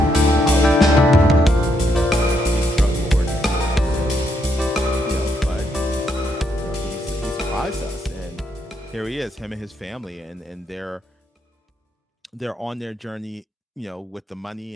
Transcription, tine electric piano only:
0.00 1.48 D3 medium
0.00 0.14 D4 medium
0.00 0.15 E4 medium
0.00 0.15 A4 medium
0.00 0.15 D5 medium
0.00 0.98 E5 medium
0.14 0.50 D4 medium
0.14 0.51 E4 medium
0.14 0.51 A4 medium
0.14 0.51 D5 medium
0.14 0.51 G5 medium
0.63 0.88 D4 medium
0.63 0.88 E4 medium
0.63 0.88 A4 medium
0.63 0.88 D5 medium
0.63 0.88 G5 loud
0.96 1.33 D4 medium
0.96 1.33 E4 medium
0.96 1.33 A4 medium
0.96 1.33 D5 medium
0.96 1.33 E5 loud
1.46 2.41 A#2 medium
1.46 1.82 F4 medium
1.46 1.82 A#4 medium
1.46 1.83 C5 medium
1.46 1.83 F5 medium
1.95 2.80 F4 medium
1.95 2.80 A#4 medium
1.95 2.80 C5 medium
1.95 2.80 D5 medium
3.27 3.44 E5 medium
3.27 3.43 G5 medium
3.44 3.60 F5 medium
3.44 3.60 A5 medium
3.61 3.92 G5 soft
3.61 3.92 A#5 medium
3.76 4.72 C3 medium
3.76 4.42 E4 medium
3.76 4.43 G4 medium
3.76 4.43 C5 medium
3.76 4.43 D5 medium
4.59 5.43 E4 medium
4.59 5.44 G4 medium
4.59 5.44 C5 medium
4.59 5.44 D5 medium
5.74 6.40 E4 medium
5.74 6.39 G4 medium
5.74 6.41 C5 medium
5.74 6.40 D5 medium
6.40 7.36 G2 medium
6.40 7.06 F4 medium
6.40 7.07 G4 medium
6.40 7.07 A#4 medium
6.40 7.07 D5 medium
7.22 8.07 F4 medium
7.22 8.07 G4 medium
7.22 8.07 A#4 medium
7.22 8.08 D5 medium
8.38 9.10 F4 medium
8.38 9.11 G4 medium
8.38 9.11 A#4 medium
8.38 9.11 E5 medium
9.37 10.32 D3 medium
9.37 9.73 D4 medium
9.37 9.73 E4 medium
9.37 9.74 A4 medium
9.37 9.74 D5 medium
9.86 10.71 D4 medium
9.86 10.71 E4 medium
9.86 10.71 A4 medium
9.86 10.71 C5 medium
11.02 11.74 D4 medium
11.02 11.74 E4 medium
11.02 11.75 A4 medium
11.02 11.75 D5 medium
11.35 11.51 A5 medium
11.52 11.68 A5 medium
11.52 11.68 C6 medium
11.69 11.84 D6 medium
11.85 12.16 A5 medium

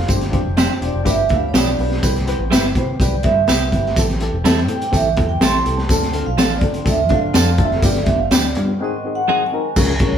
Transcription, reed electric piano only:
0.08 0.78 G2 medium
0.08 0.24 D4 medium
0.08 0.24 F4 medium
0.08 0.24 G4 medium
0.08 0.24 C5 loud
0.32 0.47 D4 medium
0.32 0.48 F4 medium
0.32 0.48 G4 medium
0.32 0.48 C5 medium
0.57 0.72 D4 medium
0.57 0.72 F4 medium
0.57 0.72 G4 medium
0.57 0.73 C5 loud
0.80 0.96 D4 medium
0.80 0.96 F4 medium
0.80 0.96 G4 medium
0.80 0.97 C5 medium
1.05 1.74 G2 medium
1.05 1.20 D4 medium
1.05 1.20 F4 medium
1.05 1.21 G4 medium
1.05 1.21 B4 loud
1.30 1.45 D4 medium
1.30 1.45 F4 medium
1.30 1.45 G4 medium
1.30 1.46 B4 medium
1.54 1.69 D4 medium
1.54 1.70 F4 medium
1.54 1.70 G4 medium
1.54 1.70 B4 medium
1.79 1.94 D4 medium
1.79 1.94 F4 medium
1.79 1.94 G4 medium
1.79 1.95 B4 medium
2.02 2.71 C3 medium
2.02 2.17 C4 loud
2.02 2.17 E4 medium
2.02 2.18 G4 medium
2.02 2.18 B4 loud
2.27 2.42 C4 medium
2.27 2.42 E4 medium
2.27 2.42 G4 medium
2.27 2.43 B4 loud
2.51 2.66 C4 medium
2.51 2.66 E4 medium
2.51 2.67 G4 medium
2.51 2.67 B4 loud
2.76 2.91 C4 medium
2.76 2.91 E4 medium
2.76 2.91 G4 medium
2.76 2.92 B4 medium
3.00 3.15 C4 medium
3.00 3.15 E4 medium
3.00 3.15 G4 medium
3.00 3.16 B4 loud
3.25 3.39 C4 medium
3.25 3.39 E4 medium
3.25 3.39 G4 medium
3.25 3.40 B4 medium
3.48 3.63 C4 medium
3.48 3.63 E4 medium
3.48 3.63 G4 medium
3.48 3.63 B4 medium
3.73 3.87 C4 medium
3.73 3.88 E4 medium
3.73 3.88 G4 medium
3.73 3.88 B4 medium
3.98 4.66 A2 medium
3.98 4.12 C4 loud
3.98 4.12 E4 loud
3.98 4.12 G4 medium
3.98 4.12 A4 loud
4.20 4.35 C4 medium
4.20 4.36 E4 medium
4.20 4.36 G4 medium
4.20 4.36 A4 loud
4.45 4.60 C4 medium
4.45 4.60 E4 medium
4.45 4.60 G4 medium
4.45 4.60 A4 loud
4.68 4.83 C4 medium
4.68 4.83 E4 medium
4.68 4.84 G4 medium
4.68 4.84 A4 medium
4.92 5.07 C4 loud
4.92 5.08 E4 medium
4.92 5.08 G4 medium
4.92 5.08 A4 loud
5.16 5.32 C4 medium
5.16 5.32 E4 medium
5.16 5.32 G4 medium
5.16 5.32 A4 medium
5.40 5.56 C4 medium
5.40 5.56 E4 medium
5.40 5.56 G4 medium
5.40 5.57 A4 medium
5.64 5.80 C4 medium
5.64 5.80 E4 medium
5.64 5.81 G4 medium
5.64 5.81 A4 medium
5.90 6.59 D3 medium
5.90 6.05 C4 loud
5.90 6.05 D4 medium
5.90 6.05 F4 medium
5.90 6.06 A4 loud
6.13 6.28 C4 medium
6.13 6.29 D4 medium
6.13 6.29 F4 medium
6.13 6.29 A4 medium
6.37 6.53 C4 medium
6.37 6.53 D4 medium
6.37 6.53 F4 medium
6.37 6.53 A4 medium
6.62 6.77 C4 medium
6.62 6.77 D4 medium
6.62 6.77 F4 medium
6.62 6.78 A4 medium
6.85 7.01 C4 loud
6.85 7.01 D4 medium
6.85 7.01 F4 medium
6.85 7.01 A4 loud
7.09 7.25 C4 medium
7.09 7.25 D4 medium
7.09 7.26 F4 medium
7.09 7.26 A4 medium
7.34 7.49 C4 medium
7.34 7.49 D4 medium
7.34 7.50 F4 medium
7.34 7.50 A4 medium
7.58 7.73 C4 medium
7.58 7.74 D4 medium
7.58 7.74 F4 medium
7.58 7.74 A4 medium
7.83 8.52 G2 medium
7.83 7.98 B3 loud
7.83 7.98 D4 medium
7.83 7.99 F4 medium
7.83 7.99 G4 loud
8.07 8.22 B3 medium
8.07 8.22 D4 medium
8.07 8.22 F4 medium
8.07 8.23 G4 medium
8.31 8.46 B3 medium
8.31 8.47 D4 medium
8.31 8.47 F4 medium
8.31 8.47 G4 medium
8.57 8.71 B3 medium
8.57 8.71 D4 medium
8.57 8.71 F4 medium
8.57 8.71 G4 medium
8.80 9.49 G#2 medium
8.80 8.95 C4 loud
8.80 8.95 D#4 medium
8.80 8.95 F#4 medium
8.80 8.96 G#4 loud
9.05 9.19 C4 medium
9.05 9.19 D#4 medium
9.05 9.20 F#4 medium
9.05 9.20 G#4 medium
9.28 9.43 C4 medium
9.28 9.43 D#4 medium
9.28 9.43 F#4 medium
9.28 9.44 G#4 medium
9.52 9.67 C4 medium
9.52 9.67 D#4 medium
9.52 9.67 F#4 medium
9.52 9.68 A#4 medium
9.77 10.17 C#3 medium
9.77 9.91 C#4 loud
9.77 9.91 F4 medium
9.77 9.91 G#4 medium
9.77 9.92 A#4 medium
9.77 9.92 C#5 loud
10.00 10.15 C#4 medium
10.00 10.15 F4 medium
10.00 10.15 G#4 medium
10.00 10.15 A#4 medium
10.00 10.16 C#5 medium

